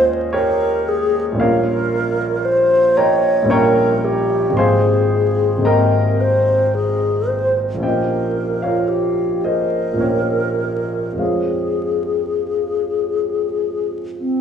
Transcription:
Already playing: grand piano D#2 G#3 A#3 C#4 F4 G#4 A#4 C5 C#5 D#5 F5
0.33 grand piano G4 A#4 C#5, alto flute A#4
0.88 alto flute G#4
1.32 grand piano A#1 G3 A#3
1.37 grand piano C#4 C#5 F5, alto flute A#4
1.41 grand piano F4 A#4
2.45 alto flute C5
2.97 grand piano A#4 D#5 G5 A#5, alto flute C#5
3.43 grand piano A#1 G3 A#3
3.48 grand piano C#4 F4 C#5 G5 A#5 C#6, alto flute A#4
4.05 alto flute G4
4.50 grand piano G#1 G#3 A#3
4.55 grand piano C4 G4 C5 F5 G#5 C6, alto flute G#4
5.58 grand piano G#1 G#3 A#3
5.63 grand piano C4 G4 A#4 D#5 G5 A#5
5.67 alto flute A#4
6.21 alto flute C5
6.75 alto flute G#4
7.28 alto flute C5
7.74 grand piano A#1 F3 A#3
7.80 grand piano C#4 F4 G4 C5 D#5 G5, alto flute A#4
8.62 grand piano F4 A#4 C#5 F5
8.88 alto flute G4
9.44 grand piano G#4 C5 D#5, alto flute A#4
9.93 grand piano A#1 F3 A#3
9.98 grand piano C#4 F4 G4 C#5
10.02 grand piano A#4
11.12 grand piano F2 F3 G#3
11.17 grand piano C4 F4 G4 C#5 F5, alto flute G#4
11.21 grand piano A#4
14.19 alto flute C4

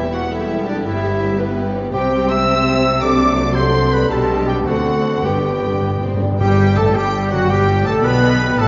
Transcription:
Already playing: double bass section E1, cello section E2, harp E2 E4 G4 B4 G5, viola section G3 B3, violin section E4 G4 E5, french horn section B4, flute section E5
0.14 clarinet F#4, harp B4, violin section F#5, flute section F#5
0.32 clarinet E4, french horn section A4, violin section E5, flute section E5, harp G5
0.51 harp E5
0.68 clarinet D4, harp G4, flute section D5, violin section D5
0.85 double bass section G1, cello section G2, harp G2, clarinet E4, french horn section G4, violin section E5, flute section E5
1.04 harp E4
1.22 harp B4
1.39 clarinet B3, violin section B4, french horn section B4, flute section B4, harp G5
1.57 harp E5
1.75 harp G4
1.93 double bass section C2, cello section C3, harp C3, viola section G3 C4, violin section G4 G5, clarinet G4, french horn section C5, flute section G5
2.11 harp C4
2.30 harp C5, clarinet E5, violin section E6, flute section E6
2.48 harp G5
2.66 harp C5
2.84 harp G4
3.01 harp C3, viola section F#3 A3, violin section D4 A4 D6, french horn section A4, clarinet D5, flute section D6
3.20 harp D4, french horn section G4
3.37 french horn section F#4, harp A4
3.55 french horn section A4, clarinet C5, harp F#5, violin section C6, flute section C6
3.74 harp D5
3.92 harp F#4, clarinet B4, flute section B5, violin section B5
4.10 double bass section B1, cello section B2, harp B2, viola section G3 B3, french horn section G4, violin section G4 A5, clarinet A4, flute section A5
4.29 harp D4
4.47 clarinet G4, harp G4 B4, flute section G5, violin section G5
4.65 cello section D2, double bass section D2, viola section D3 C4, harp D3, clarinet F#4, french horn section A4, violin section A4 F#5, flute section F#5
4.86 harp D4
5.04 harp A4 C5
5.23 double bass section G1, cello section G2, harp G2, timpani G2, viola section B3, violin section D4 G4 G5, clarinet G4, french horn section B4, flute section G5
5.33 timpani G2
5.41 timpani G2, harp D4
5.50 timpani G2
5.57 timpani G2
5.63 timpani G2, harp B4
5.74 timpani G2
5.82 timpani G2, violin section B3, harp G5
5.90 timpani G2
5.98 timpani G2, violin section C4
6.02 timpani G2, harp D5
6.14 timpani G2
6.21 timpani G2, violin section D4, harp G4
6.30 timpani G2
6.39 double bass section G1, cello section G2, harp G2, timpani G2, french horn section G3, viola section G3, oboe G4, trumpet section G4, clarinet G4, violin section G5
6.49 harp D3
6.59 harp D4
6.76 double bass section A1, cello section A2, viola section A3, french horn section A3, oboe A4, clarinet A4, trumpet section A4, harp B4, violin section A5
6.86 harp D5
6.94 double bass section G1, cello section G2, viola section G3, french horn section G3, trumpet section G4, oboe G4, clarinet G4, violin section G5, harp G5
7.04 harp B5
7.14 harp G5
7.23 harp D5
7.30 double bass section F#1, cello section F#2, french horn section F#3, viola section F#3, oboe F#4, trumpet section F#4, clarinet F#4, harp G4, violin section F#5
7.41 harp D4
7.49 double bass section G1, cello section G2, harp B2, viola section G3, french horn section G3, oboe G4, trumpet section G4, clarinet G4, violin section G5
7.59 harp B3
7.69 harp D4
7.85 double bass section A1, cello section A2, french horn section A3, viola section A3, trumpet section A4, oboe A4, clarinet A4, harp B4, violin section A5
7.96 harp D5
8.03 double bass section B1, cello section B2, french horn section B3, viola section B3, oboe B4, clarinet B4, trumpet section B4, harp G5, violin section B5
8.14 harp B5
8.23 harp G5
8.32 harp D5
8.41 harp G4
8.50 harp D4
8.58 double bass section A1, cello section A2, harp A2, french horn section A3, oboe A4, clarinet A4, trumpet section A4, violin section A5

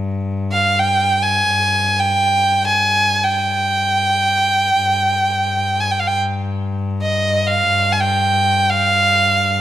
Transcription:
Already playing: cello G2
0.53 violin F5
0.79 violin G5
1.23 violin G#5
1.99 violin G5
2.67 violin G#5
3.24 violin G5
4.75 cello G2
5.80 violin G#5
5.91 violin G5
6.00 violin F5
6.08 violin G5
7.03 violin D#5
7.47 violin F5
7.93 violin G#5
8.01 violin G5
8.70 violin F5

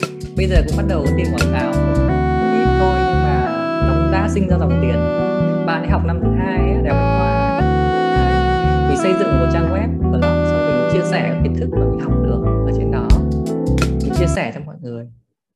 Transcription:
Already playing: tine electric piano D3 F#3 A3 B3 F#4
0.02 cross-stick, closed hi-hat
0.21 muted fingered electric bass stroke, cross-stick, maracas
0.37 fingered electric bass D2, open hi-hat
0.55 kick, closed hi-hat, maracas
0.68 fingered electric bass D2, tine electric piano D3 G3 B3 C4, closed hi-hat, maracas
0.73 tine electric piano E4
0.89 maracas
1.04 fingered electric bass E2, tine electric piano D3 G3 B3 C4, clean electric guitar B4, closed hi-hat
1.08 tine electric piano E4
1.24 clean electric guitar A4, closed hi-hat, maracas
1.38 fingered electric bass E2, tenor saxophone D4, clean electric guitar G4, finger snap, cross-stick, closed hi-hat, maracas
1.59 clean electric guitar E4, maracas
1.73 fingered electric bass D2, closed hi-hat
1.95 fingered electric bass C2, maracas
2.07 fingered electric bass D2, tine electric piano E3 A3 C4 D4, tenor saxophone F#4
2.12 tine electric piano F#4
2.41 tine electric piano E3 A3 C4 D4
2.46 tine electric piano E4
2.53 tine electric piano F#4
2.65 fingered electric bass C2
3.13 fingered electric bass D2
3.46 tenor saxophone E4
3.80 fingered electric bass D2, tine electric piano E3 A3 C4 D4
3.85 tine electric piano E4
4.16 fingered electric bass E2
4.48 fingered electric bass E2, tine electric piano E3 G3 B3 D4
4.52 tine electric piano F#4
4.70 tenor saxophone D4
5.16 tine electric piano E3 F#3 B3 D4, muted fingered electric bass stroke
5.21 tine electric piano G3 F#4
5.40 fingered electric bass E3
5.88 fingered electric bass E2
6.20 fingered electric bass A1, tine electric piano E3 A3 B3 C#4
6.25 tine electric piano G4
6.44 muted fingered electric bass stroke
6.55 fingered electric bass B1, tine electric piano E3 A3 B3 C#4
6.59 tine electric piano G4
6.89 fingered electric bass A1, tine electric piano E3 G3 A3 C#4, tenor saxophone C#4
6.94 tine electric piano F#4
7.00 tine electric piano G4
7.58 fingered electric bass D2, tine electric piano E3 A3 C4 D4, tenor saxophone F#4
7.63 tine electric piano F#4
7.93 tine electric piano E3 A3 C4 D4
7.97 tine electric piano E4
8.16 fingered electric bass C2
8.64 fingered electric bass D2
8.99 tenor saxophone E4
9.31 fingered electric bass D2, tine electric piano E3 A3 C4 D4
9.35 tine electric piano F#4
9.67 fingered electric bass E2
9.99 fingered electric bass E2, tine electric piano E3 G3 B3 D4
10.04 tine electric piano F#4
10.22 tenor saxophone D4
10.68 tine electric piano E3 G3 B3 D4, muted fingered electric bass stroke
10.73 tine electric piano F#4
10.79 tine electric piano G4
10.92 fingered electric bass E3
11.40 fingered electric bass E2
11.72 fingered electric bass A1, tine electric piano E3 A3 B3 C#4
11.77 tine electric piano G4
11.96 muted fingered electric bass stroke
12.07 fingered electric bass B1, tine electric piano E3 A3 B3 C#4
12.11 tine electric piano G4
12.42 fingered electric bass A1, tine electric piano E3 G3 A3 C#4
12.47 tine electric piano G4
13.10 fingered electric bass D2, tine electric piano E3 A3 C4 D4, kick, closed hi-hat, maracas
13.15 tine electric piano F#4
13.31 maracas
13.45 tine electric piano E3 A3 C4 D4, closed hi-hat
13.50 tine electric piano A4
13.67 fingered electric bass C2, maracas
13.78 finger snap, cross-stick, closed hi-hat, maracas
14.00 cross-stick, maracas
14.10 tenor saxophone F#4, maracas
14.15 fingered electric bass D2, tenor saxophone E4, closed hi-hat

